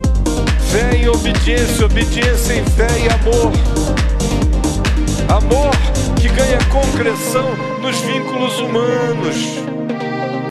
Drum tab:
CC |----------------|----------------|----------------|----------------|
HH |xxoxxxoxxxoxxxox|xxoxxxoxxxoxxxox|xxoxxxoxxxoxxxox|xxoxxxoxxxoxxxox|
CP |----x-------x---|----x-------x---|----x-------x---|----x----x--x---|
CG |--o-----o-o--o--|--o------------o|--o-----o-o--o--|--o------------o|
BD |o---o---o---o---|o-o-o---o---o---|o---o---o---o---|o-o-o---o---o---|

CC |x---------------|----------------|
HH |----------------|----------------|
CP |----------------|----------------|
CG |----------------|----------------|
BD |----------------|----------------|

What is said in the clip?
Fé em obediência, obediência em fé e amor. Amor que ganha concreção nos vínculos humanos.